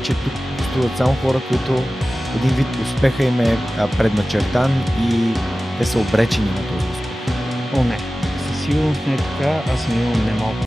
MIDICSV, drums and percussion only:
0, 0, Header, 1, 2, 480
1, 0, Start_track
1, 0, Key_signature, 6, "major"
1, 0, Tempo, 477707
1, 113, Time_signature, 4, 2, 24, 8
1, 10703, End_track
2, 0, Start_track
2, 0, Title_t, "Drums"
2, 108, Note_on_c, 9, 51, 98
2, 110, Note_on_c, 9, 36, 115
2, 209, Note_off_c, 9, 51, 0
2, 211, Note_off_c, 9, 36, 0
2, 361, Note_on_c, 9, 51, 73
2, 461, Note_off_c, 9, 51, 0
2, 589, Note_on_c, 9, 51, 105
2, 590, Note_on_c, 9, 36, 127
2, 590, Note_on_c, 9, 38, 123
2, 690, Note_off_c, 9, 51, 0
2, 691, Note_off_c, 9, 36, 0
2, 691, Note_off_c, 9, 38, 0
2, 825, Note_on_c, 9, 51, 73
2, 926, Note_off_c, 9, 51, 0
2, 1063, Note_on_c, 9, 36, 113
2, 1063, Note_on_c, 9, 51, 98
2, 1163, Note_off_c, 9, 51, 0
2, 1164, Note_off_c, 9, 36, 0
2, 1299, Note_on_c, 9, 51, 73
2, 1399, Note_off_c, 9, 51, 0
2, 1539, Note_on_c, 9, 51, 96
2, 1540, Note_on_c, 9, 38, 127
2, 1543, Note_on_c, 9, 36, 122
2, 1639, Note_off_c, 9, 51, 0
2, 1640, Note_off_c, 9, 38, 0
2, 1643, Note_off_c, 9, 36, 0
2, 1781, Note_on_c, 9, 51, 68
2, 1881, Note_off_c, 9, 51, 0
2, 2022, Note_on_c, 9, 49, 99
2, 2023, Note_on_c, 9, 36, 114
2, 2122, Note_off_c, 9, 49, 0
2, 2123, Note_off_c, 9, 36, 0
2, 2263, Note_on_c, 9, 51, 72
2, 2363, Note_off_c, 9, 51, 0
2, 2504, Note_on_c, 9, 36, 122
2, 2505, Note_on_c, 9, 51, 106
2, 2506, Note_on_c, 9, 38, 126
2, 2604, Note_off_c, 9, 36, 0
2, 2605, Note_off_c, 9, 51, 0
2, 2606, Note_off_c, 9, 38, 0
2, 2749, Note_on_c, 9, 51, 76
2, 2850, Note_off_c, 9, 51, 0
2, 2986, Note_on_c, 9, 36, 115
2, 2989, Note_on_c, 9, 51, 94
2, 3086, Note_off_c, 9, 36, 0
2, 3089, Note_off_c, 9, 51, 0
2, 3231, Note_on_c, 9, 51, 76
2, 3331, Note_off_c, 9, 51, 0
2, 3466, Note_on_c, 9, 36, 116
2, 3470, Note_on_c, 9, 51, 100
2, 3471, Note_on_c, 9, 38, 120
2, 3567, Note_off_c, 9, 36, 0
2, 3570, Note_off_c, 9, 51, 0
2, 3571, Note_off_c, 9, 38, 0
2, 3699, Note_on_c, 9, 51, 74
2, 3799, Note_off_c, 9, 51, 0
2, 3941, Note_on_c, 9, 36, 111
2, 3943, Note_on_c, 9, 51, 98
2, 4042, Note_off_c, 9, 36, 0
2, 4043, Note_off_c, 9, 51, 0
2, 4188, Note_on_c, 9, 51, 78
2, 4289, Note_off_c, 9, 51, 0
2, 4422, Note_on_c, 9, 51, 113
2, 4423, Note_on_c, 9, 36, 127
2, 4423, Note_on_c, 9, 38, 122
2, 4522, Note_off_c, 9, 51, 0
2, 4523, Note_off_c, 9, 38, 0
2, 4524, Note_off_c, 9, 36, 0
2, 4664, Note_on_c, 9, 51, 69
2, 4764, Note_off_c, 9, 51, 0
2, 4891, Note_on_c, 9, 51, 100
2, 4900, Note_on_c, 9, 36, 117
2, 4992, Note_off_c, 9, 51, 0
2, 5000, Note_off_c, 9, 36, 0
2, 5132, Note_on_c, 9, 51, 75
2, 5233, Note_off_c, 9, 51, 0
2, 5379, Note_on_c, 9, 51, 92
2, 5381, Note_on_c, 9, 36, 120
2, 5381, Note_on_c, 9, 38, 127
2, 5480, Note_off_c, 9, 51, 0
2, 5481, Note_off_c, 9, 38, 0
2, 5482, Note_off_c, 9, 36, 0
2, 5620, Note_on_c, 9, 51, 68
2, 5720, Note_off_c, 9, 51, 0
2, 5857, Note_on_c, 9, 49, 100
2, 5863, Note_on_c, 9, 36, 114
2, 5957, Note_off_c, 9, 49, 0
2, 5963, Note_off_c, 9, 36, 0
2, 6113, Note_on_c, 9, 51, 70
2, 6214, Note_off_c, 9, 51, 0
2, 6347, Note_on_c, 9, 36, 127
2, 6348, Note_on_c, 9, 51, 105
2, 6349, Note_on_c, 9, 38, 127
2, 6448, Note_off_c, 9, 36, 0
2, 6449, Note_off_c, 9, 51, 0
2, 6450, Note_off_c, 9, 38, 0
2, 6596, Note_on_c, 9, 51, 71
2, 6697, Note_off_c, 9, 51, 0
2, 6831, Note_on_c, 9, 36, 108
2, 6834, Note_on_c, 9, 51, 95
2, 6932, Note_off_c, 9, 36, 0
2, 6935, Note_off_c, 9, 51, 0
2, 7074, Note_on_c, 9, 51, 74
2, 7174, Note_off_c, 9, 51, 0
2, 7310, Note_on_c, 9, 36, 121
2, 7314, Note_on_c, 9, 51, 109
2, 7315, Note_on_c, 9, 38, 119
2, 7410, Note_off_c, 9, 36, 0
2, 7414, Note_off_c, 9, 51, 0
2, 7415, Note_off_c, 9, 38, 0
2, 7549, Note_on_c, 9, 51, 75
2, 7650, Note_off_c, 9, 51, 0
2, 7789, Note_on_c, 9, 36, 108
2, 7790, Note_on_c, 9, 51, 93
2, 7890, Note_off_c, 9, 36, 0
2, 7890, Note_off_c, 9, 51, 0
2, 8027, Note_on_c, 9, 51, 82
2, 8127, Note_off_c, 9, 51, 0
2, 8270, Note_on_c, 9, 36, 127
2, 8271, Note_on_c, 9, 51, 116
2, 8272, Note_on_c, 9, 38, 117
2, 8370, Note_off_c, 9, 36, 0
2, 8371, Note_off_c, 9, 51, 0
2, 8372, Note_off_c, 9, 38, 0
2, 8523, Note_on_c, 9, 51, 75
2, 8624, Note_off_c, 9, 51, 0
2, 8751, Note_on_c, 9, 36, 125
2, 8754, Note_on_c, 9, 51, 113
2, 8851, Note_off_c, 9, 36, 0
2, 8855, Note_off_c, 9, 51, 0
2, 8988, Note_on_c, 9, 51, 79
2, 9089, Note_off_c, 9, 51, 0
2, 9227, Note_on_c, 9, 51, 110
2, 9228, Note_on_c, 9, 36, 113
2, 9228, Note_on_c, 9, 38, 116
2, 9328, Note_off_c, 9, 51, 0
2, 9329, Note_off_c, 9, 36, 0
2, 9329, Note_off_c, 9, 38, 0
2, 9478, Note_on_c, 9, 51, 69
2, 9579, Note_off_c, 9, 51, 0
2, 9710, Note_on_c, 9, 36, 117
2, 9713, Note_on_c, 9, 49, 98
2, 9811, Note_off_c, 9, 36, 0
2, 9813, Note_off_c, 9, 49, 0
2, 9953, Note_on_c, 9, 51, 74
2, 10053, Note_off_c, 9, 51, 0
2, 10189, Note_on_c, 9, 36, 127
2, 10197, Note_on_c, 9, 51, 110
2, 10198, Note_on_c, 9, 38, 127
2, 10290, Note_off_c, 9, 36, 0
2, 10297, Note_off_c, 9, 51, 0
2, 10298, Note_off_c, 9, 38, 0
2, 10438, Note_on_c, 9, 51, 65
2, 10539, Note_off_c, 9, 51, 0
2, 10666, Note_on_c, 9, 36, 112
2, 10672, Note_on_c, 9, 51, 92
2, 10703, Note_off_c, 9, 36, 0
2, 10703, Note_off_c, 9, 51, 0
2, 10703, End_track
0, 0, End_of_file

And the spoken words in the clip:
че тук гостуват само хора, които един вид успеха им е предначертан и те са обречени на този успех. О, не. Със сигурност не е така. Аз съм имал немалко